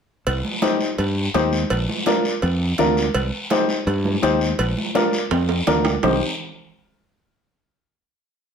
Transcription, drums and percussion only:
0.26 cowbell loud
0.26 high conga soft
0.26 long guiro medium
0.44 high conga medium
0.62 cowbell medium
0.62 high conga loud
0.62 short guiro medium
0.80 short guiro medium
0.98 cowbell medium
0.98 high conga soft
0.98 long guiro medium
1.34 cowbell medium
1.34 high conga medium
1.34 low timbale medium
1.34 short guiro medium
1.53 short guiro medium
1.70 cowbell loud
1.70 high conga soft
1.70 long guiro medium
1.89 high conga medium
2.06 cowbell medium
2.06 high conga medium
2.06 short guiro medium
2.25 short guiro medium
2.42 cowbell medium
2.42 high conga soft
2.42 long guiro medium
2.78 cowbell medium
2.78 high conga medium
2.78 low conga medium
2.78 short guiro medium
2.97 short guiro medium
3.14 cowbell loud
3.14 high conga soft
3.14 long guiro medium
3.50 cowbell medium
3.50 high conga loud
3.50 short guiro medium
3.69 short guiro medium
3.87 cowbell medium
3.87 high conga soft
3.87 long guiro medium
4.05 high conga medium
4.23 cowbell medium
4.23 high conga medium
4.23 short guiro medium
4.41 short guiro medium
4.59 cowbell loud
4.59 high conga soft
4.59 long guiro medium
4.77 high conga medium
4.95 cowbell medium
4.95 high conga medium
4.95 short guiro medium
5.13 short guiro medium
5.31 cowbell medium
5.31 high conga soft
5.31 high timbale loud
5.31 long guiro medium
5.49 high timbale medium
5.67 cowbell medium
5.67 high conga medium
5.67 low conga medium
5.67 low timbale medium
5.67 short guiro medium
5.85 low timbale medium
5.85 short guiro medium
6.03 low conga medium
6.03 low timbale loud
6.03 long guiro medium

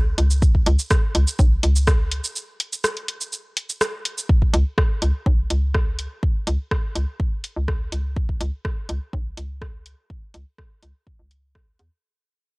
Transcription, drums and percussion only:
0.18 closed hi-hat medium
0.31 shaker medium
0.42 kick loud
0.42 shaker soft
0.55 kick medium
0.66 closed hi-hat medium
0.79 shaker medium
0.91 kick loud
0.91 cross-stick loud
0.91 closed hi-hat soft
0.91 shaker soft
1.15 closed hi-hat medium
1.27 shaker medium
1.39 kick loud
1.39 shaker soft
1.63 closed hi-hat medium
1.76 shaker medium
1.87 kick loud
1.87 cross-stick loud
1.87 shaker soft
2.12 closed hi-hat medium
2.24 shaker medium
2.36 shaker soft
2.60 closed hi-hat medium
2.73 shaker medium
2.84 cross-stick medium
2.84 closed hi-hat soft
2.84 shaker soft
2.97 closed hi-hat soft
3.08 closed hi-hat medium
3.21 shaker medium
3.33 shaker soft
3.57 closed hi-hat medium
3.69 shaker medium
3.81 cross-stick loud
3.81 shaker soft
4.05 closed hi-hat medium
4.18 shaker medium
4.29 kick loud
4.42 kick medium
4.54 closed hi-hat medium
4.78 kick loud
4.78 cross-stick loud
5.02 closed hi-hat medium
5.26 kick loud
5.50 closed hi-hat medium
5.74 kick loud
5.74 cross-stick medium
5.99 closed hi-hat medium
6.23 kick loud
6.47 closed hi-hat medium
6.71 kick loud
6.71 cross-stick loud
6.96 closed hi-hat medium
7.20 kick loud
7.44 closed hi-hat medium
7.68 kick loud
7.68 cross-stick medium
7.92 closed hi-hat medium
8.16 kick loud
8.29 kick medium
8.41 closed hi-hat medium
8.65 kick loud
8.65 cross-stick medium
8.89 closed hi-hat medium
9.13 kick loud
9.37 closed hi-hat medium
9.62 kick loud
9.62 cross-stick medium
9.86 closed hi-hat medium
10.10 kick loud
10.34 closed hi-hat medium
10.58 kick loud
10.58 cross-stick medium
10.83 closed hi-hat medium
11.07 kick loud
11.31 closed hi-hat medium
11.55 kick loud
11.55 cross-stick medium
11.79 closed hi-hat medium

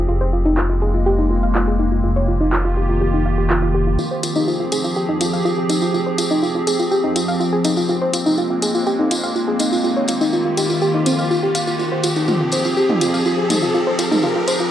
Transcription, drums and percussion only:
0.57 clap loud
1.55 clap loud
2.52 clap medium
3.50 clap loud
3.99 tambourine soft
4.23 closed hi-hat loud
4.23 tambourine medium
4.36 tambourine medium
4.48 tambourine soft
4.72 closed hi-hat medium
4.72 tambourine medium
4.84 tambourine medium
4.96 tambourine soft
5.21 closed hi-hat loud
5.21 tambourine medium
5.33 tambourine soft
5.45 tambourine soft
5.69 closed hi-hat medium
5.69 tambourine medium
5.82 tambourine soft
5.94 tambourine soft
6.18 closed hi-hat loud
6.18 tambourine medium
6.31 tambourine soft
6.43 tambourine soft
6.67 closed hi-hat medium
6.67 tambourine medium
6.79 tambourine soft
6.92 tambourine soft
7.16 closed hi-hat loud
7.16 tambourine medium
7.28 tambourine soft
7.41 tambourine soft
7.64 closed hi-hat medium
7.64 tambourine loud
7.77 tambourine medium
7.89 tambourine soft
8.13 closed hi-hat loud
8.13 tambourine medium
8.26 tambourine medium
8.37 tambourine soft
8.62 closed hi-hat medium
8.62 tambourine loud
8.75 tambourine medium
8.87 tambourine soft
9.11 closed hi-hat loud
9.11 tambourine medium
9.24 tambourine medium
9.36 tambourine soft
9.59 closed hi-hat medium
9.59 tambourine loud
9.73 tambourine medium
9.84 tambourine soft
10.08 closed hi-hat loud
10.08 tambourine medium
10.21 tambourine medium
10.33 tambourine soft
10.57 closed hi-hat loud
10.57 tambourine loud
10.70 tambourine medium
10.81 tambourine soft
11.06 closed hi-hat loud
11.06 tambourine medium
11.19 tambourine medium
11.31 tambourine soft
11.55 closed hi-hat medium
11.55 tambourine medium
11.67 tambourine medium
11.79 tambourine soft
12.03 closed hi-hat loud
12.03 tambourine medium
12.16 tambourine medium
12.28 mid tom medium
12.28 tambourine soft
12.52 closed hi-hat medium
12.52 tambourine medium
12.65 tambourine medium
12.77 tambourine soft
12.89 mid tom medium
13.01 closed hi-hat loud
13.01 tambourine medium
13.14 tambourine medium
13.26 tambourine soft
13.50 closed hi-hat medium
13.50 mid tom medium
13.50 tambourine medium
13.62 tambourine medium
13.75 tambourine soft
13.99 closed hi-hat loud
13.99 tambourine medium
14.11 mid tom medium
14.11 tambourine medium
14.22 tambourine soft
14.48 closed hi-hat medium
14.48 tambourine medium
14.60 tambourine soft

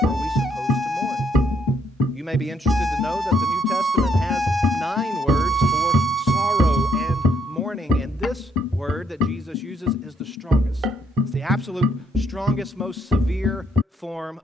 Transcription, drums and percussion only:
0.03 taiko loud
0.03 taiko high medium
0.03 high woodblock soft
0.19 taiko high soft
0.35 taiko mid medium
0.35 taiko high medium
0.53 taiko high soft
0.69 taiko mid medium
0.69 taiko high medium
0.69 high woodblock soft
0.86 taiko high soft
1.02 taiko high soft
1.18 taiko mid medium
1.18 taiko high soft
1.35 taiko medium
1.35 taiko mid medium
1.35 taiko high medium
1.35 high woodblock medium
1.51 taiko high soft
1.67 taiko mid medium
1.67 taiko high soft
1.85 taiko high soft
2.00 taiko mid medium
2.00 taiko high medium
2.00 high woodblock soft
2.33 taiko mid medium
2.33 taiko high soft
2.49 taiko high soft
2.66 taiko medium
2.66 taiko high medium
2.66 high woodblock soft
2.82 taiko high soft
2.99 taiko high medium
3.15 taiko high soft
3.32 taiko low-mid medium
3.32 taiko high medium
3.32 high woodblock soft
3.49 taiko high soft
3.64 taiko high medium
3.81 taiko high soft
3.97 taiko loud
3.97 taiko high medium
3.97 high woodblock medium
4.14 taiko low-mid loud
4.14 taiko high soft
4.31 taiko high medium
4.46 taiko low-mid loud
4.63 taiko low-mid medium
4.63 taiko high medium
4.63 high woodblock soft
4.80 taiko high soft
4.96 taiko high medium
5.13 taiko high soft
5.28 taiko loud
5.28 taiko low-mid medium
5.28 taiko mid loud
5.28 taiko high medium
5.28 high woodblock medium
5.46 taiko high soft
5.61 taiko low-mid medium
5.61 taiko mid loud
5.61 taiko high medium
5.78 taiko high soft
5.94 taiko low-mid medium
5.94 taiko mid loud
5.94 taiko high medium
5.94 high woodblock soft
6.11 taiko high soft
6.27 taiko low-mid medium
6.27 taiko mid loud
6.27 taiko high medium
6.44 taiko high soft
6.59 taiko loud
6.59 taiko low-mid medium
6.59 taiko mid medium
6.59 taiko high medium
6.59 high woodblock medium
6.76 taiko low-mid medium
6.76 taiko mid medium
6.76 taiko high medium
6.93 taiko high medium
6.93 high woodblock soft
7.09 taiko low-mid medium
7.09 taiko mid medium
7.09 taiko high soft
7.25 taiko low-mid loud
7.25 taiko mid medium
7.25 taiko high medium
7.25 high woodblock soft
7.42 taiko high soft
7.58 taiko high medium
7.74 taiko high soft
7.90 taiko medium
7.90 taiko low-mid loud
7.90 taiko high medium
7.90 high woodblock medium
8.06 taiko high soft
8.23 taiko rim medium
8.23 taiko high soft
8.40 taiko high soft
8.56 taiko low-mid medium
8.56 taiko high medium
8.56 high woodblock soft
8.73 taiko low-mid medium
8.88 taiko low-mid medium
8.88 taiko high soft
8.88 high woodblock soft
9.20 taiko low-mid medium
9.20 taiko high medium
9.20 high woodblock medium
9.37 taiko high soft
9.54 taiko high soft
9.70 taiko high soft
9.86 taiko low-mid loud
9.86 taiko high medium
9.86 high woodblock soft
10.04 taiko high soft
10.20 taiko high soft
10.37 taiko high soft
10.51 taiko loud
10.51 taiko mid medium
10.51 taiko high medium
10.51 high woodblock medium
10.69 taiko high soft
10.84 taiko rim medium
10.84 taiko high soft
11.01 taiko high soft
11.17 taiko mid medium
11.17 taiko high medium
11.17 high woodblock soft
11.34 taiko mid medium
11.50 taiko mid loud
11.50 taiko high medium
11.67 taiko high soft
11.81 taiko mid medium
11.81 taiko high medium
11.81 high woodblock medium
12.00 taiko high soft
12.15 taiko medium
12.15 taiko high medium
12.32 taiko high soft
12.47 taiko mid medium
12.47 taiko high medium
12.47 high woodblock soft
12.64 taiko high soft
12.80 taiko high medium
12.97 taiko high soft
13.11 taiko loud
13.11 taiko low-mid medium
13.11 taiko high medium
13.11 high woodblock medium
13.29 taiko high soft
13.44 taiko low-mid medium
13.44 taiko high medium
13.62 taiko high soft
13.76 taiko low-mid medium
13.76 taiko high medium
13.76 high woodblock soft

